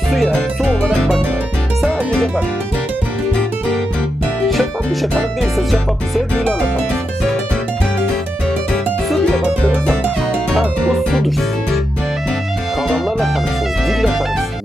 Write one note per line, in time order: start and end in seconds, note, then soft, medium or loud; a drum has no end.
0.02 0.31 D2 medium
0.02 0.23 D3 medium
0.02 0.23 F3 medium
0.02 0.23 C4 medium
0.02 0.24 D4 medium
0.02 0.24 A4 medium
0.02 0.21 F5 loud
0.22 0.33 A4 medium
0.32 0.62 C2 medium
0.32 0.44 D3 medium
0.32 0.44 F3 medium
0.32 0.45 C4 medium
0.32 0.45 D4 loud
0.32 0.45 A4 loud
0.32 0.50 C5 medium
0.50 0.63 E5 medium
0.63 0.91 F1 medium
0.63 0.80 D3 medium
0.63 0.80 F3 medium
0.63 0.80 C4 medium
0.63 0.81 D4 medium
0.63 0.80 A4 medium
0.63 0.80 F5 medium
0.81 0.94 C4 soft
0.81 0.94 D4 soft
0.81 0.93 A4 medium
0.81 0.93 D5 medium
0.92 1.21 G1 loud
0.92 1.04 D3 medium
0.92 1.05 F3 loud
0.92 1.04 C4 medium
0.92 1.05 D4 loud
0.92 1.10 E5 medium
0.96 1.05 A4 medium
1.11 1.23 C#5 medium
1.21 1.51 A1 medium
1.21 1.43 D3 medium
1.21 1.43 F3 medium
1.21 1.43 C4 medium
1.21 1.40 D5 medium
1.26 1.44 D4 medium
1.26 1.44 A4 medium
1.41 1.53 A#4 medium
1.52 1.81 C2 medium
1.52 1.64 D3 medium
1.52 1.64 F3 medium
1.52 1.64 C4 medium
1.52 1.64 D4 medium
1.52 1.70 G4 medium
1.52 1.65 A4 medium
1.70 1.82 A#4 loud
1.82 2.11 E2 medium
1.82 2.00 D3 medium
1.82 2.00 F3 medium
1.82 2.00 C4 medium
1.82 2.00 D4 medium
1.82 2.00 A4 medium
2.00 2.12 C4 medium
2.00 2.13 D4 medium
2.00 2.13 A4 medium
2.00 2.12 A#4 loud
2.12 2.41 F2 medium
2.12 2.23 D3 medium
2.12 2.23 F3 medium
2.12 2.23 C4 loud
2.12 2.24 D4 medium
2.12 2.28 G4 medium
2.12 2.24 A4 loud
2.29 2.42 E4 medium
2.41 2.71 G2 medium
2.41 2.62 D3 medium
2.41 2.62 F3 medium
2.41 2.62 A#3 medium
2.41 2.62 D4 medium
2.41 2.59 F4 medium
2.41 2.62 G4 medium
2.60 2.72 G4 medium
2.72 2.88 C3 medium
2.72 2.84 D3 medium
2.72 2.83 F3 medium
2.72 2.84 A#3 medium
2.72 2.84 D4 medium
2.72 2.84 G4 medium
2.72 2.88 A#4 medium
2.89 3.01 C5 loud
2.89 muted upright bass stroke soft
3.02 3.18 A#2 medium
3.02 3.20 D3 medium
3.02 3.20 F3 medium
3.02 3.20 A#3 medium
3.02 3.20 D4 medium
3.02 3.20 G4 medium
3.02 3.19 A#4 medium
3.19 3.31 D4 medium
3.19 3.33 D4 medium
3.19 3.33 G4 medium
3.19 muted upright bass stroke soft
3.24 3.33 A#3 soft
3.31 3.60 A2 medium
3.31 3.44 D3 medium
3.31 3.44 F3 medium
3.31 3.44 A#3 medium
3.31 3.49 F4 medium
3.35 3.44 D4 medium
3.35 3.44 G4 loud
3.52 3.63 A4 medium
3.61 3.90 G2 medium
3.61 3.82 D3 medium
3.61 3.82 F3 medium
3.61 3.82 A#3 medium
3.61 3.90 A#4 medium
3.65 3.82 D4 medium
3.65 3.82 G4 medium
3.91 4.20 D2 medium
3.91 4.03 D3 medium
3.91 4.03 F3 medium
3.91 4.03 A#3 medium
3.91 4.03 D4 medium
3.91 4.03 G4 medium
4.21 4.50 A#1 medium
4.21 4.38 D3 medium
4.21 4.39 F3 medium
4.21 4.39 A#3 medium
4.21 4.39 D4 medium
4.21 4.39 G4 medium
4.21 4.50 E5 medium
4.40 4.51 A#3 soft
4.40 4.53 D4 medium
4.40 4.52 G4 medium
4.51 4.66 C2 medium
4.51 4.62 D3 medium
4.51 4.62 F3 medium
4.51 4.62 A#3 medium
4.51 4.63 D4 loud
4.51 4.63 G4 loud
4.51 4.80 D5 medium
4.67 muted upright bass stroke soft
4.80 5.09 D2 medium
4.80 5.01 D3 medium
4.80 5.01 F3 medium
4.80 5.01 C4 medium
4.80 5.01 D4 medium
4.80 5.01 A4 medium
5.10 5.39 A#1 medium
5.10 5.21 D3 medium
5.10 5.21 F3 medium
5.10 5.22 C4 medium
5.10 5.22 D4 loud
5.10 5.22 A4 loud
5.10 5.39 E5 medium
5.40 5.69 A1 medium
5.40 5.58 D3 medium
5.40 5.58 F3 medium
5.40 5.58 C4 medium
5.40 5.58 D4 medium
5.40 5.57 A4 medium
5.40 5.69 D5 medium
5.59 5.70 C4 soft
5.59 5.70 D4 medium
5.59 5.70 A4 medium
5.70 5.99 G1 loud
5.70 5.81 D3 medium
5.70 5.81 F3 medium
5.70 5.81 C4 loud
5.70 5.81 D4 loud
5.70 5.82 A4 loud
6.00 6.29 F1 medium
6.00 6.19 D3 medium
6.00 6.20 F3 medium
6.00 6.20 C4 medium
6.00 6.20 D4 medium
6.00 6.20 A4 medium
6.29 6.59 A1 medium
6.29 6.40 D3 medium
6.29 6.41 F3 medium
6.29 6.41 C4 medium
6.29 6.41 D4 medium
6.29 6.41 A4 loud
6.46 6.60 G5 loud
6.59 6.90 C2 medium
6.59 6.76 D3 medium
6.59 6.76 F3 medium
6.59 6.76 C4 medium
6.59 6.77 D4 medium
6.59 6.75 A4 medium
6.59 6.77 F5 medium
6.76 6.89 C4 soft
6.76 6.89 D4 medium
6.76 6.88 A4 medium
6.76 6.90 E5 medium
6.89 7.19 F2 medium
6.89 7.00 D3 medium
6.89 7.00 F3 medium
6.89 7.00 C4 medium
6.89 7.00 D4 loud
6.89 7.00 A4 medium
6.89 7.07 D5 medium
7.08 7.20 C5 medium
7.20 7.49 A2 medium
7.20 7.39 C#3 medium
7.20 7.39 E3 medium
7.20 7.39 A3 medium
7.20 7.39 C#4 medium
7.20 7.40 G4 medium
7.20 7.38 C#5 medium
7.39 7.50 D5 medium
7.49 7.79 A#2 medium
7.49 7.60 C#3 medium
7.49 7.60 E3 medium
7.49 7.60 A3 medium
7.49 7.60 C#4 medium
7.49 7.61 G4 loud
7.49 7.68 E5 medium
7.68 7.80 F5 loud
7.80 8.09 G2 medium
7.80 7.96 C#3 medium
7.80 7.96 E3 medium
7.80 7.96 A3 medium
7.80 7.96 C#4 medium
7.80 7.96 G4 medium
7.80 7.97 G5 loud
7.97 8.08 A3 soft
7.97 8.07 C#4 medium
7.97 8.08 G4 medium
7.97 8.11 F5 medium
8.08 8.38 F2 loud
8.08 8.19 C#3 medium
8.08 8.19 E3 medium
8.08 8.19 A3 medium
8.08 8.19 C#4 medium
8.08 8.20 G4 medium
8.08 8.26 E5 medium
8.26 8.39 D5 medium
8.39 8.68 E2 medium
8.39 8.58 C#3 medium
8.39 8.58 E3 medium
8.39 8.58 A3 medium
8.39 8.59 C#4 medium
8.39 8.59 G4 medium
8.39 8.56 C#5 medium
8.56 8.67 D5 medium
8.68 8.98 G2 loud
8.68 8.79 C#3 medium
8.68 8.79 E3 medium
8.68 8.79 A3 loud
8.68 8.79 C#4 loud
8.68 8.79 G4 loud
8.68 8.85 E5 medium
8.86 8.99 F5 loud
8.98 9.28 F2 medium
8.98 9.15 C#3 medium
8.98 9.15 E3 medium
8.98 9.15 A3 medium
8.98 9.14 C#4 medium
8.98 9.13 G4 medium
8.98 9.16 E5 medium
9.14 9.26 A3 medium
9.14 9.26 C#4 medium
9.14 9.26 G4 medium
9.14 9.27 G4 medium
9.26 9.57 E2 medium
9.26 9.38 C#3 medium
9.26 9.38 E3 loud
9.26 9.38 A3 loud
9.26 9.38 C#4 medium
9.26 9.38 G4 loud
9.26 9.45 A#4 medium
9.44 9.56 C#5 loud
9.56 9.87 D2 medium
9.56 9.77 D3 medium
9.56 9.77 F3 medium
9.56 9.77 C4 medium
9.56 9.77 D4 medium
9.56 9.78 A4 medium
9.56 9.74 C5 medium
9.74 9.87 D5 medium
9.86 10.16 C2 medium
9.86 9.98 D3 loud
9.86 9.98 F3 medium
9.86 9.98 C4 loud
9.86 9.98 D4 medium
9.86 9.98 A4 loud
9.86 10.04 E5 medium
10.04 10.16 F5 loud
10.16 10.46 B1 loud
10.16 10.33 B2 medium
10.16 10.33 F#3 medium
10.16 10.34 A3 medium
10.16 10.33 D#4 medium
10.16 10.32 F#4 medium
10.16 10.33 D#5 medium
10.33 10.47 A3 medium
10.33 10.47 D#4 medium
10.33 10.47 F#4 medium
10.33 10.47 F5 loud
10.47 10.76 D#2 loud
10.47 10.58 B2 loud
10.47 10.58 F#3 loud
10.47 10.58 A3 loud
10.47 10.59 D#4 loud
10.47 10.59 F#4 loud
10.47 10.63 C#5 medium
10.64 11.04 C5 medium
10.76 11.06 E2 medium
10.76 10.96 E3 medium
10.76 10.96 A#3 medium
10.76 10.96 D4 medium
10.76 10.96 G4 medium
11.06 11.36 D2 medium
11.06 11.17 E3 medium
11.06 11.17 A#3 loud
11.06 11.17 D4 medium
11.06 11.18 G4 loud
11.37 11.66 A1 medium
11.37 11.54 E3 medium
11.37 11.54 G3 medium
11.37 11.54 C#4 medium
11.37 11.53 E4 medium
11.37 11.52 A4 medium
11.53 11.66 C#4 soft
11.53 11.67 E4 medium
11.53 11.66 A4 medium
11.67 11.96 C#2 medium
11.67 11.77 E3 loud
11.67 11.78 G3 loud
11.67 11.78 C#4 loud
11.67 11.78 E4 loud
11.67 11.78 A4 loud
11.96 12.25 D2 medium
11.96 12.16 D3 medium
11.96 12.16 F3 medium
11.96 12.16 C4 medium
11.96 12.16 D4 medium
11.96 12.16 A4 medium
11.96 12.18 D5 medium
12.16 12.49 E5 medium
12.26 12.55 G2 medium
12.26 12.37 D3 medium
12.26 12.38 F3 medium
12.26 12.37 C4 medium
12.26 12.38 D4 medium
12.26 12.38 A4 medium
12.48 12.59 F5 medium
12.56 12.72 F2 medium
12.56 12.73 D3 medium
12.56 12.73 F3 medium
12.56 12.73 C4 medium
12.56 12.74 D4 medium
12.56 12.74 A4 medium
12.56 13.02 F5 medium
12.74 12.87 C4 soft
12.74 12.87 D4 soft
12.74 12.87 A4 medium
12.74 muted upright bass stroke soft
12.86 13.15 E2 medium
12.86 12.97 D3 medium
12.86 12.97 F3 medium
12.86 12.98 C4 medium
12.86 12.98 D4 medium
12.86 12.98 A4 loud
13.15 13.44 D2 medium
13.15 13.36 D3 medium
13.15 13.36 F3 medium
13.15 13.36 C4 medium
13.15 13.37 D4 medium
13.15 13.36 A4 medium
13.15 13.37 G5 medium
13.36 13.66 F5 loud
13.45 13.75 C2 medium
13.45 13.57 D3 medium
13.45 13.57 F3 medium
13.45 13.57 C4 medium
13.45 13.57 D4 medium
13.45 13.57 A4 medium
13.65 14.06 E5 loud
13.75 14.05 A1 medium
13.75 13.92 D3 medium
13.75 13.93 F3 medium
13.75 13.93 C4 medium
13.75 13.93 D4 medium
13.75 13.93 A4 medium
13.94 14.06 C4 soft
13.94 14.06 D4 medium
13.94 14.06 A4 medium
14.05 14.35 G1 medium
14.05 14.16 D3 medium
14.05 14.17 F3 medium
14.05 14.17 C4 medium
14.05 14.17 D4 medium
14.05 14.17 A4 medium
14.05 14.27 F5 medium
14.26 14.36 A5 medium
14.35 14.60 A1 medium
14.35 14.55 D3 medium
14.35 14.55 F3 medium
14.35 14.55 C4 medium
14.35 14.55 D4 medium
14.35 14.55 A4 medium
14.35 14.44 G5 medium
14.53 14.60 F5 medium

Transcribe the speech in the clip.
Suya su olarak bakmayın. Sadece bak. Şeffaf bir şey tanık değilsiniz. Şeffaf bir şeye duyularla tanıksınız. Su diye baktığınız zaman artık o sudur sizin için. Kavramlarla tanıksınız. Dille tanıksınız.